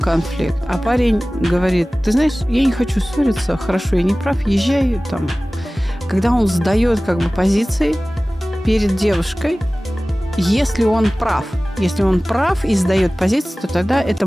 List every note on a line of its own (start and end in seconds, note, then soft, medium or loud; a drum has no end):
0.01 3.81 A3 medium
0.01 7.65 B3 medium
0.01 0.64 C#4 loud
0.01 3.81 C#4 medium
0.01 0.05 E4 medium
0.01 0.05 E5 medium
0.01 kick loud
0.01 crash loud
0.01 shaker soft
0.13 0.23 G5 medium
0.13 0.23 G6 medium
0.13 cross-stick medium
0.13 shaker soft
0.25 0.57 A1 loud
0.25 0.32 B4 medium
0.25 0.32 B5 medium
0.25 open hi-hat loud
0.25 shaker medium
0.37 shaker soft
0.49 0.53 E4 loud
0.49 0.53 E5 medium
0.49 kick loud
0.49 cross-stick medium
0.49 shaker medium
0.61 0.93 A1 loud
0.61 0.68 E4 medium
0.61 0.68 E5 medium
0.61 shaker soft
0.73 1.60 C#4 loud
0.73 0.80 E5 medium
0.73 0.80 E6 medium
0.73 open hi-hat loud
0.73 shaker medium
0.85 0.89 G5 medium
0.85 0.89 G6 medium
0.85 cross-stick medium
0.85 shaker soft
0.97 1.29 A1 medium
0.97 1.01 G4 medium
0.97 1.01 G5 medium
0.97 kick loud
0.97 shaker medium
1.09 1.19 G5 medium
1.09 1.19 G6 medium
1.09 shaker soft
1.21 1.28 B4 medium
1.21 1.28 B5 medium
1.21 cross-stick medium
1.21 open hi-hat loud
1.21 shaker loud
1.33 1.65 A1 medium
1.33 1.43 E4 medium
1.33 1.43 E5 medium
1.33 shaker soft
1.44 1.49 E4 loud
1.44 1.49 E5 medium
1.44 kick loud
1.44 clap loud
1.44 shaker medium
1.57 1.67 G5 medium
1.57 1.67 G6 medium
1.57 cross-stick medium
1.57 shaker soft
1.69 1.79 A1 loud
1.69 1.76 E4 medium
1.69 1.76 E5 medium
1.69 open hi-hat loud
1.69 shaker medium
1.81 1.88 C#4 medium
1.81 1.88 C#5 medium
1.81 shaker soft
1.92 1.97 E4 medium
1.92 1.97 E5 medium
1.92 kick loud
1.92 cross-stick medium
1.92 shaker medium
2.05 2.15 G5 medium
2.05 2.15 G6 medium
2.05 shaker soft
2.17 2.49 A1 loud
2.17 2.24 B4 medium
2.17 2.24 B5 medium
2.17 open hi-hat loud
2.17 shaker medium
2.29 cross-stick medium
2.29 shaker soft
2.41 2.45 E4 loud
2.41 3.87 F#4 loud
2.41 2.45 E5 medium
2.41 kick loud
2.41 shaker soft
2.53 2.85 A1 loud
2.53 2.60 E4 medium
2.53 2.60 E5 medium
2.53 shaker soft
2.65 2.72 E5 medium
2.65 2.72 E6 medium
2.65 cross-stick medium
2.65 open hi-hat loud
2.65 shaker medium
2.76 2.81 G5 medium
2.76 2.81 G6 medium
2.76 shaker soft
2.89 3.21 A1 medium
2.89 2.93 G4 medium
2.89 2.93 G5 medium
2.89 kick loud
2.89 shaker medium
3.01 3.12 G5 medium
3.01 3.12 G6 medium
3.01 cross-stick medium
3.01 shaker soft
3.13 3.20 B4 medium
3.13 3.20 B5 medium
3.13 open hi-hat loud
3.13 shaker loud
3.24 3.57 A1 medium
3.24 3.36 E4 medium
3.24 3.36 E5 medium
3.24 shaker soft
3.37 3.41 E4 loud
3.37 3.41 E5 medium
3.37 kick loud
3.37 cross-stick soft
3.37 clap loud
3.37 shaker medium
3.49 3.60 G5 medium
3.49 3.60 G6 medium
3.49 shaker soft
3.61 3.71 A1 loud
3.61 3.68 E4 medium
3.61 3.68 E5 medium
3.61 open hi-hat loud
3.61 shaker medium
3.73 3.80 C#4 medium
3.73 3.80 C#5 medium
3.73 cross-stick medium
3.73 shaker soft
3.85 7.65 D3 medium
3.85 7.65 E3 medium
3.85 4.48 D4 loud
3.85 3.89 E4 medium
3.85 7.65 G4 medium
3.85 3.89 E5 medium
3.85 kick loud
3.85 shaker medium
3.97 4.07 G5 medium
3.97 4.07 G6 medium
3.97 shaker soft
4.09 4.41 E2 loud
4.09 4.16 B4 medium
4.09 4.16 B5 medium
4.09 cross-stick soft
4.09 open hi-hat loud
4.09 shaker medium
4.21 shaker soft
4.33 4.37 E4 loud
4.33 4.37 E5 medium
4.33 kick loud
4.33 shaker medium
4.45 4.77 E2 loud
4.45 4.52 E4 medium
4.45 4.52 E5 medium
4.45 cross-stick medium
4.45 shaker soft
4.57 5.44 C#4 loud
4.57 4.64 E5 medium
4.57 4.64 E6 medium
4.57 open hi-hat loud
4.57 shaker medium
4.68 4.73 G5 medium
4.68 4.73 G6 medium
4.68 shaker soft
4.81 5.13 E2 medium
4.81 4.85 G4 medium
4.81 4.85 G5 medium
4.81 kick loud
4.81 cross-stick medium
4.81 shaker medium
4.93 5.03 G5 medium
4.93 5.03 G6 medium
4.93 shaker soft
5.05 5.12 B4 medium
5.05 5.12 B5 medium
5.05 open hi-hat loud
5.05 shaker loud
5.17 5.49 E2 medium
5.17 5.27 E4 medium
5.17 5.27 E5 medium
5.17 cross-stick medium
5.17 shaker soft
5.29 5.33 E4 loud
5.29 5.33 E5 medium
5.29 kick loud
5.29 clap loud
5.29 shaker medium
5.41 5.51 G5 medium
5.41 5.51 G6 medium
5.41 shaker soft
5.53 5.63 E2 loud
5.53 5.60 E4 medium
5.53 5.60 E5 medium
5.53 cross-stick soft
5.53 open hi-hat loud
5.53 shaker medium
5.65 5.72 D4 medium
5.65 5.72 D5 medium
5.65 shaker soft
5.76 5.81 E4 medium
5.76 5.81 E5 medium
5.76 kick loud
5.76 shaker medium
5.89 5.99 G5 medium
5.89 5.99 G6 medium
5.89 cross-stick medium
5.89 shaker soft
6.01 6.33 E2 loud
6.01 6.08 B4 medium
6.01 6.08 B5 medium
6.01 open hi-hat loud
6.01 shaker loud
6.14 shaker soft
6.25 7.71 G3 loud
6.25 6.29 E4 loud
6.25 6.29 E5 medium
6.25 kick loud
6.25 cross-stick medium
6.25 shaker medium
6.37 6.69 E2 loud
6.37 6.44 E4 medium
6.37 6.44 E5 medium
6.37 shaker soft
6.49 6.56 E5 medium
6.49 6.56 E6 medium
6.49 open hi-hat loud
6.49 shaker loud
6.61 6.65 G5 medium
6.61 6.65 G6 medium
6.61 cross-stick medium
6.61 shaker soft
6.73 7.05 E2 medium
6.73 6.77 G4 medium
6.73 6.77 G5 medium
6.73 kick loud
6.73 shaker medium
6.85 6.95 G5 medium
6.85 6.95 G6 medium
6.85 shaker soft
6.97 7.04 E4 loud
6.97 7.04 E5 medium
6.97 cross-stick medium
6.97 open hi-hat loud
6.97 shaker loud
7.09 7.41 E2 medium
7.09 7.19 G4 medium
7.09 7.19 G5 medium
7.09 shaker soft
7.21 7.28 E5 medium
7.21 7.28 E6 medium
7.21 kick loud
7.21 clap loud
7.21 shaker medium
7.33 7.43 E4 medium
7.33 7.43 E5 medium
7.33 cross-stick medium
7.33 shaker soft
7.45 7.55 B1 loud
7.45 7.52 B4 medium
7.45 7.52 B5 medium
7.45 open hi-hat loud
7.45 shaker medium
7.57 7.64 B3 medium
7.57 7.64 B4 medium
7.57 shaker soft
7.69 11.49 D3 medium
7.69 11.49 A3 medium
7.69 7.73 E4 medium
7.69 8.32 E4 loud
7.69 11.49 E4 medium
7.69 11.49 F#4 medium
7.69 7.73 E5 medium
7.69 kick loud
7.69 ride soft
7.69 shaker medium
7.81 7.91 F#5 medium
7.81 7.91 F#6 medium
7.81 cross-stick medium
7.81 shaker soft
7.93 8.25 D2 loud
7.93 8.00 B4 medium
7.93 8.00 B5 medium
7.93 open hi-hat loud
7.93 ride medium
7.93 shaker medium
8.05 shaker soft
8.17 8.21 E4 loud
8.17 8.21 E5 medium
8.17 kick loud
8.17 cross-stick medium
8.17 ride medium
8.17 shaker medium
8.29 8.61 D2 loud
8.29 8.36 E4 medium
8.29 8.36 E5 medium
8.29 shaker soft
8.41 9.28 F#4 loud
8.41 8.48 E5 medium
8.41 8.48 E6 medium
8.41 open hi-hat loud
8.41 ride medium
8.41 shaker loud
8.53 8.57 F#5 medium
8.53 8.57 F#6 medium
8.53 cross-stick medium
8.53 shaker soft
8.65 8.97 D2 medium
8.65 8.69 F#4 medium
8.65 8.69 F#5 medium
8.65 kick loud
8.65 ride medium
8.65 shaker medium
8.77 8.87 F#5 medium
8.77 8.87 F#6 medium
8.77 shaker soft
8.89 8.96 B4 medium
8.89 8.96 B5 medium
8.89 cross-stick medium
8.89 open hi-hat loud
8.89 ride medium
8.89 shaker medium
9.01 9.33 D2 medium
9.01 9.11 E4 medium
9.01 9.11 E5 medium
9.01 shaker soft
9.13 9.17 E4 loud
9.13 9.17 E5 medium
9.13 kick loud
9.13 clap loud
9.13 ride medium
9.13 shaker soft
9.25 9.35 F#5 medium
9.25 9.35 F#6 medium
9.25 cross-stick medium
9.25 shaker soft
9.37 9.47 D2 loud
9.37 9.44 E4 medium
9.37 9.44 E5 medium
9.37 open hi-hat loud
9.37 ride medium
9.37 shaker medium
9.49 9.56 D4 medium
9.49 9.56 D5 medium
9.49 shaker soft
9.61 9.65 E4 medium
9.61 9.65 E5 medium
9.61 kick loud
9.61 cross-stick medium
9.61 ride medium
9.61 shaker soft
9.73 9.83 F#5 medium
9.73 9.83 F#6 medium
9.73 shaker soft
9.85 10.17 D2 loud
9.85 9.92 B4 medium
9.85 9.92 B5 medium
9.85 open hi-hat loud
9.85 ride medium
9.85 shaker medium
9.97 cross-stick medium
9.97 shaker soft
10.09 10.13 E4 loud
10.09 11.44 A4 loud
10.09 10.13 E5 medium
10.09 kick loud
10.09 ride medium
10.09 shaker medium
10.21 10.53 D2 loud
10.21 10.28 E4 medium
10.21 10.28 E5 medium
10.21 shaker soft
10.33 10.40 E5 medium
10.33 10.40 E6 medium
10.33 cross-stick medium
10.33 open hi-hat loud
10.33 ride medium
10.33 shaker medium
10.44 10.49 F#5 medium
10.44 10.49 F#6 medium
10.44 shaker soft
10.57 10.89 D2 medium
10.57 10.61 F#4 medium
10.57 10.61 F#5 medium
10.57 kick loud
10.57 ride medium
10.57 shaker medium
10.69 10.79 F#5 medium
10.69 10.79 F#6 medium
10.69 cross-stick medium
10.69 shaker soft
10.81 10.88 B4 medium
10.81 10.88 B5 medium
10.81 open hi-hat loud
10.81 ride medium
10.81 shaker medium
10.93 11.25 D2 medium
10.93 11.03 E4 medium
10.93 11.03 E5 medium
10.93 shaker soft
11.05 11.09 E4 loud
11.05 11.09 E5 medium
11.05 kick loud
11.05 cross-stick medium
11.05 clap loud
11.05 ride medium
11.05 shaker medium
11.17 11.27 F#5 medium
11.17 11.27 F#6 medium
11.17 shaker soft
11.29 11.39 D2 loud
11.29 11.36 E4 medium
11.29 11.36 E5 medium
11.29 open hi-hat loud
11.29 ride medium
11.29 shaker medium
11.41 11.48 D4 medium
11.41 11.48 D5 medium
11.41 cross-stick medium
11.41 shaker soft
11.53 14.18 E3 medium
11.53 14.18 B3 medium
11.53 14.18 D4 medium
11.53 12.16 D4 loud
11.53 11.57 E4 medium
11.53 14.18 G4 medium
11.53 11.57 E5 medium
11.53 kick loud
11.53 ride medium
11.53 shaker soft
11.65 11.75 G5 medium
11.65 11.75 G6 medium
11.65 shaker soft
11.76 12.09 E2 loud
11.76 11.84 B4 medium
11.76 11.84 B5 medium
11.76 cross-stick medium
11.76 open hi-hat loud
11.76 ride medium
11.76 shaker medium
11.90 shaker soft
12.01 12.05 E4 loud
12.01 12.05 E5 medium
12.01 kick loud
12.01 ride medium
12.01 shaker medium
12.13 12.45 E2 loud
12.13 12.20 E4 medium
12.13 12.20 E5 medium
12.13 cross-stick medium
12.13 shaker soft
12.25 13.12 E4 loud
12.25 12.32 E5 medium
12.25 12.32 E6 medium
12.25 open hi-hat loud
12.25 ride medium
12.25 shaker medium
12.37 12.41 G5 medium
12.37 12.41 G6 medium
12.37 shaker soft
12.49 12.81 E2 medium
12.49 12.53 G4 medium
12.49 12.53 G5 medium
12.49 kick loud
12.49 cross-stick medium
12.49 ride medium
12.49 shaker soft
12.61 12.71 G5 medium
12.61 12.71 G6 medium
12.61 shaker soft
12.73 12.80 B4 medium
12.73 12.80 B5 medium
12.73 open hi-hat loud
12.73 ride medium
12.73 shaker medium
12.85 13.17 E2 medium
12.85 12.95 E4 medium
12.85 12.95 E5 medium
12.85 cross-stick medium
12.85 shaker soft
12.97 13.01 E4 loud
12.97 13.01 E5 medium
12.97 kick loud
12.97 clap loud
12.97 ride medium
12.97 shaker medium
13.09 13.19 G5 medium
13.09 13.19 G6 medium
13.09 shaker soft
13.21 13.31 E2 loud
13.21 13.28 E4 medium
13.21 13.28 E5 medium
13.21 cross-stick medium
13.21 open hi-hat loud
13.21 ride medium
13.21 shaker medium
13.33 13.40 D4 medium
13.33 13.40 D5 medium
13.33 shaker soft
13.45 13.49 E4 medium
13.45 13.49 E5 medium
13.45 ride medium
13.45 shaker medium
13.57 13.67 G5 medium
13.57 13.67 G6 medium
13.57 cross-stick medium
13.57 shaker soft
13.69 14.01 E2 loud
13.69 13.76 B4 medium
13.69 13.76 B5 medium
13.69 open hi-hat loud
13.69 ride medium
13.69 shaker loud
13.82 shaker soft
13.93 14.18 B3 loud
13.93 13.97 E4 loud
13.93 13.97 E5 medium
13.93 cross-stick medium
13.93 ride medium
13.93 shaker soft
14.05 14.18 E2 loud
14.05 14.12 E4 medium
14.05 14.12 E5 medium
14.05 shaker soft